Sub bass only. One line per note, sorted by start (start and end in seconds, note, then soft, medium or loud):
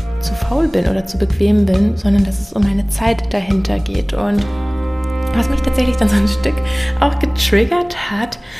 0.00 0.36 A#1 medium
0.43 0.67 G1 medium
1.15 1.28 C2 loud
1.31 1.69 D#2 medium
1.74 1.99 D#2 medium
2.03 2.16 C2 medium
2.19 2.43 A#1 medium
2.63 3.01 G#1 medium
3.07 3.31 A#1 medium
3.51 3.89 A#1 medium
3.95 4.20 G1 medium
4.39 7.67 C2 loud